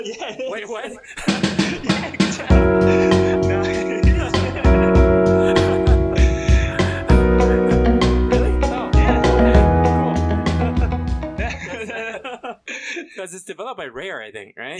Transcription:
1.28 snare medium
1.43 snare medium
1.59 snare medium
1.89 snare medium
2.20 snare medium
2.50 2.72 F#1 medium
2.50 3.31 F#3 medium
2.50 3.31 C#4 medium
2.50 3.31 E4 medium
2.50 3.31 A#4 medium
2.50 kick loud
2.50 closed hi-hat medium
2.81 3.03 F#1 medium
2.81 closed hi-hat medium
3.11 3.34 F#1 loud
3.11 cross-stick medium
3.11 closed hi-hat medium
3.42 3.75 F#1 loud
3.42 closed hi-hat medium
3.73 closed hi-hat medium
4.03 4.26 F#1 medium
4.03 kick medium
4.03 closed hi-hat medium
4.34 4.56 F#1 medium
4.34 cross-stick loud
4.34 closed hi-hat medium
4.64 4.87 E1 medium
4.64 4.84 F#3 medium
4.64 4.85 C#4 medium
4.64 4.85 E4 medium
4.64 4.85 A#4 medium
4.64 kick medium
4.64 closed hi-hat medium
4.95 5.17 F#1 loud
4.95 5.75 F#3 medium
4.95 5.76 C#4 medium
4.95 5.76 E4 medium
4.95 5.76 A#4 medium
4.95 kick medium
4.95 closed hi-hat medium
5.26 5.48 F#1 medium
5.26 closed hi-hat medium
5.56 5.79 F#1 loud
5.56 cross-stick loud
5.56 closed hi-hat medium
5.87 6.20 F#1 medium
5.87 kick medium
5.87 closed hi-hat medium
6.18 kick medium
6.18 closed hi-hat medium
6.48 6.70 F#1 medium
6.48 kick medium
6.48 closed hi-hat medium
6.79 7.01 F#1 loud
6.79 cross-stick loud
6.79 closed hi-hat medium
7.09 7.54 B1 medium
7.09 8.07 F#3 medium
7.09 8.07 B3 medium
7.09 8.08 D#4 medium
7.09 8.08 A#4 medium
7.09 kick loud
7.09 closed hi-hat medium
7.40 7.50 B3 medium
7.40 closed hi-hat medium
7.71 7.93 B1 loud
7.71 muted clean electric guitar stroke soft
7.71 closed hi-hat medium
7.86 7.95 A#3 medium
8.02 8.24 B1 loud
8.02 cross-stick medium
8.02 closed hi-hat medium
8.32 8.65 B1 medium
8.32 8.41 B3 medium
8.32 closed hi-hat medium
8.63 8.72 C#4 medium
8.63 closed hi-hat medium
8.78 muted clean electric guitar stroke soft
8.93 9.15 B1 medium
8.93 9.08 D#4 soft
8.93 9.08 G#4 medium
8.93 kick medium
8.93 closed hi-hat medium
9.08 9.18 B3 medium
9.08 9.23 D#4 medium
9.08 9.23 A#4 medium
9.24 9.56 B1 loud
9.24 9.39 F#4 medium
9.24 9.38 B4 medium
9.24 muted clean electric guitar stroke soft
9.24 cross-stick loud
9.24 closed hi-hat medium
9.39 9.48 A#3 medium
9.39 9.69 A#4 medium
9.39 9.68 D#5 medium
9.54 9.99 E2 loud
9.54 10.52 E3 medium
9.54 9.64 G#3 medium
9.54 10.52 B3 medium
9.54 10.53 D#4 medium
9.54 10.53 G#4 medium
9.54 kick loud
9.54 closed hi-hat medium
9.85 9.94 B3 medium
9.85 closed hi-hat medium
10.16 10.38 E2 medium
10.16 muted clean electric guitar stroke soft
10.16 closed hi-hat medium
10.31 10.40 G#3 medium
10.46 10.68 E2 loud
10.46 cross-stick loud
10.46 closed hi-hat medium
10.61 10.71 B3 medium
10.77 11.10 E2 loud
10.77 muted clean electric guitar stroke soft
10.77 kick medium
10.77 closed hi-hat medium
10.92 11.01 B3 medium
11.08 kick medium
11.08 closed hi-hat medium
11.23 11.32 D#4 medium
11.38 11.60 E2 medium
11.38 muted clean electric guitar stroke soft
11.38 kick medium
11.38 closed hi-hat medium
11.53 11.63 C#4 medium
11.69 11.91 E2 medium
11.69 11.78 B3 medium
11.69 high tom medium
11.84 muted clean electric guitar stroke soft
11.84 mid tom medium
11.99 12.21 D#2 medium
11.99 12.19 E3 medium
11.99 12.19 B3 medium
11.99 12.20 D#4 medium
11.99 12.20 G#4 medium
11.99 mid tom medium
12.15 12.24 G#3 medium
12.15 floor tom medium

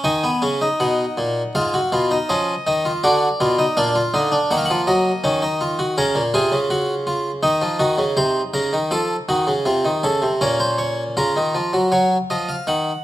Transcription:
0.04 0.28 D#3 loud
0.04 0.23 D#4 medium
0.04 0.78 G#5 medium
0.24 0.42 B3 medium
0.42 0.66 C#3 medium
0.42 0.61 C#4 medium
0.61 1.52 D#4 medium
0.80 1.03 B2 medium
0.80 1.53 F#5 medium
1.18 1.41 A#2 medium
1.55 1.78 G#2 medium
1.55 1.73 F4 medium
1.55 2.28 F5 medium
1.74 1.92 F#4 medium
1.92 2.16 B2 medium
1.92 2.11 F4 medium
2.11 2.29 D#4 medium
2.29 2.53 F3 medium
2.29 2.53 C#4 medium
2.29 3.02 D#5 medium
2.67 2.90 D#3 medium
2.67 2.85 D#4 medium
2.85 3.04 F4 medium
3.04 3.27 D3 loud
3.04 3.27 F#4 medium
3.04 3.75 D5 medium
3.40 3.63 B2 loud
3.40 3.59 F4 medium
3.59 3.77 D#4 medium
3.77 4.00 A#2 loud
3.77 3.95 D4 medium
3.77 4.48 F5 medium
3.95 4.14 F4 medium
4.14 4.37 D3 medium
4.14 4.32 D#4 medium
4.32 4.50 D4 medium
4.51 4.69 D#3 loud
4.51 5.22 A#3 medium
4.51 4.55 F#5 medium
4.58 4.65 F5 medium
4.65 4.79 F#5 medium
4.70 4.88 F3 loud
4.87 5.10 F#3 loud
4.87 5.94 D#5 medium
5.24 5.95 D#3 loud
5.24 5.42 C#4 medium
5.42 5.60 D#4 medium
5.61 5.79 F4 medium
5.79 5.97 F#4 medium
5.98 6.16 C#3 loud
5.98 6.21 C#4 medium
5.98 6.20 A#4 loud
6.15 6.33 A#2 medium
6.34 6.52 C3 medium
6.34 7.06 F4 medium
6.34 6.57 G#4 loud
6.52 7.40 C#3 medium
6.70 6.93 F#4 loud
7.07 7.30 F4 medium
7.43 7.61 D#3 medium
7.43 10.37 D#4 loud
7.62 7.80 F3 medium
7.79 7.98 D#3 medium
7.79 8.03 F#4 loud
7.98 8.16 C#3 medium
8.17 8.40 C3 medium
8.17 8.40 C5 loud
8.54 8.72 C#3 medium
8.54 8.77 A#4 medium
8.73 8.91 D#3 medium
8.91 9.14 F3 medium
8.91 9.15 A4 loud
9.29 9.47 D#3 medium
9.29 9.52 F#4 loud
9.47 9.66 C#3 medium
9.65 9.84 C3 medium
9.65 9.89 F4 medium
9.85 10.03 D#3 medium
10.03 10.22 C#3 medium
10.03 10.27 A4 medium
10.22 10.40 C3 medium
10.41 11.14 A#2 medium
10.41 11.14 C#4 medium
10.41 10.59 A#4 medium
10.60 10.78 C5 medium
10.78 11.02 C#5 medium
11.17 11.35 C#3 medium
11.17 11.90 F4 medium
11.17 11.90 A#4 medium
11.36 11.54 D#3 medium
11.55 11.73 F3 medium
11.73 11.91 F#3 medium
11.92 12.15 F#3 medium
11.92 12.16 C#5 medium
12.30 12.54 F3 medium
12.30 12.48 D#5 medium
12.49 12.67 F5 medium
12.67 12.90 D#3 medium
12.67 13.03 F#5 medium

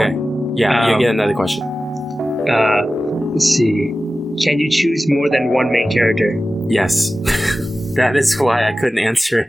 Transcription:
0.00 2.32 D3 medium
0.00 2.34 A3 medium
0.00 0.23 C#5 medium
0.05 2.35 B3 medium
0.05 1.97 C#4 medium
0.10 0.14 E4 medium
0.16 2.02 F#4 medium
1.22 1.58 G#5 medium
1.61 1.97 F#5 medium
2.19 2.38 D4 medium
2.19 2.38 F#4 medium
2.19 2.37 E5 medium
2.39 2.58 G#4 medium
2.39 2.57 B4 medium
2.39 3.13 D5 medium
2.58 2.77 F#4 medium
2.58 2.77 A4 medium
2.78 2.97 E4 medium
2.78 2.97 G#4 medium
2.97 3.35 D4 medium
2.97 3.34 F#4 medium
3.12 5.83 E3 medium
3.12 5.84 A3 medium
3.17 5.85 B3 medium
3.17 5.87 C#4 medium
3.21 5.10 G#4 medium
5.11 5.30 A4 medium
5.11 5.30 C#5 medium
5.31 5.50 D#5 medium
5.31 5.50 F#5 medium
5.50 5.69 C#5 medium
5.50 5.69 E5 medium
5.70 6.07 A4 medium
5.70 6.07 C#5 medium
5.85 8.85 G#2 medium
5.85 8.85 E3 medium
5.85 8.85 G#3 medium
5.90 8.85 B3 medium
5.90 8.85 D#4 medium
5.90 5.98 F4 medium
6.01 8.85 F#4 medium
8.62 8.85 G#5 medium

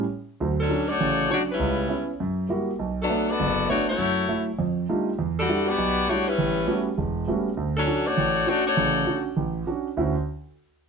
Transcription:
0.40 0.66 D2 medium
0.40 0.66 F#3 medium
0.61 0.88 F#3 medium
0.61 0.88 C#4 medium
0.61 0.88 D4 medium
0.61 0.88 A4 medium
0.69 0.90 F#3 medium
0.69 0.90 C#4 soft
0.69 0.90 D4 medium
0.89 1.31 A3 loud
0.89 1.31 F#4 loud
0.89 1.30 C#5 loud
0.89 1.30 D5 loud
1.00 1.26 A1 medium
1.00 1.26 C#3 medium
1.29 1.49 F#3 medium
1.29 1.40 A3 medium
1.29 1.50 C#4 soft
1.29 1.50 D4 medium
1.29 1.40 D4 medium
1.29 1.40 F#4 medium
1.29 1.40 C#5 loud
1.52 2.06 G3 medium
1.52 2.06 C#4 medium
1.52 2.06 E4 medium
1.52 2.07 B4 medium
1.59 1.85 C#2 medium
1.88 2.09 B3 soft
1.88 2.09 C#4 medium
1.88 2.10 E4 medium
2.20 2.46 F#2 medium
2.49 2.69 G3 medium
2.49 2.69 A#3 medium
2.49 2.70 E4 medium
2.49 2.70 F#4 medium
2.79 3.05 B1 medium
3.02 3.29 F#3 medium
3.02 3.29 B3 medium
3.02 3.28 D4 medium
3.02 3.29 A4 medium
3.10 3.30 A3 medium
3.10 3.30 B3 medium
3.10 3.30 D4 medium
3.30 3.71 B3 medium
3.30 3.69 F#4 loud
3.30 3.71 A4 loud
3.30 3.70 D5 loud
3.40 3.66 F#1 medium
3.69 3.89 A3 medium
3.69 3.87 A3 medium
3.69 3.89 B3 medium
3.69 3.90 D4 medium
3.69 3.87 D4 medium
3.69 3.88 F#4 medium
3.69 3.88 C#5 loud
3.89 4.45 A3 medium
3.89 4.45 E4 medium
3.89 4.45 F#4 medium
3.89 4.45 C#5 medium
3.98 4.25 F#2 medium
4.28 4.49 F#3 soft
4.28 4.49 A3 soft
4.28 4.49 E4 medium
4.59 4.85 F2 medium
4.89 5.09 G3 medium
4.89 5.09 A3 soft
4.89 5.09 D4 soft
4.89 5.09 D#4 soft
4.89 5.09 F4 medium
5.19 5.45 E2 medium
5.40 5.67 G3 medium
5.40 5.67 D4 medium
5.40 5.67 F#4 medium
5.40 5.67 A4 medium
5.48 5.69 G3 medium
5.48 5.69 D4 soft
5.48 5.69 E4 soft
5.48 5.69 F#4 medium
5.69 6.09 B3 loud
5.69 6.09 F#4 loud
5.69 6.09 G4 loud
5.69 6.09 D5 loud
5.78 6.04 B1 medium
6.08 6.28 G3 medium
6.08 6.28 A3 medium
6.08 6.28 D4 soft
6.08 6.28 D4 medium
6.08 6.29 E4 soft
6.08 6.29 F#4 medium
6.08 6.28 F#4 medium
6.08 6.28 C#5 loud
6.29 6.88 G3 medium
6.29 6.88 C#4 medium
6.29 6.88 E4 medium
6.29 6.88 B4 medium
6.38 6.64 A1 medium
6.67 6.88 G3 medium
6.67 6.88 A3 soft
6.67 6.88 B3 soft
6.67 6.88 C#4 soft
6.67 6.88 F#4 medium
6.98 7.24 E1 medium
7.27 7.48 G3 medium
7.27 7.48 A3 soft
7.27 7.48 B3 soft
7.27 7.48 C#4 medium
7.27 7.48 F#4 medium
7.57 7.83 D2 medium
7.77 8.05 F#3 medium
7.77 8.05 C#4 medium
7.77 8.05 D4 medium
7.77 8.05 A4 medium
7.87 8.07 C#4 medium
7.87 8.07 D4 medium
7.87 8.08 F#4 medium
8.07 8.48 A3 loud
8.07 8.47 F#4 loud
8.07 8.48 C#5 loud
8.07 8.48 D5 loud
8.17 8.43 A1 medium
8.46 8.66 A3 medium
8.46 8.67 C#4 medium
8.46 8.67 D4 soft
8.46 8.67 D4 loud
8.46 8.67 F#4 medium
8.46 8.66 F#4 medium
8.46 8.66 C#5 loud
8.67 9.23 A3 medium
8.67 9.22 F#4 medium
8.67 9.22 C#5 medium
8.67 9.23 D5 loud
8.77 9.03 A1 medium
8.77 9.03 C#3 medium
9.06 9.27 C#4 medium
9.06 9.27 D4 soft
9.06 9.27 F#4 medium
9.37 9.63 A1 medium
9.67 9.87 C#4 medium
9.67 9.87 D4 soft
9.67 9.87 F#4 medium
9.97 10.14 D2 medium
9.97 10.14 D3 medium
9.97 10.14 C#4 medium
9.97 10.14 E4 medium
9.97 10.14 F#4 medium

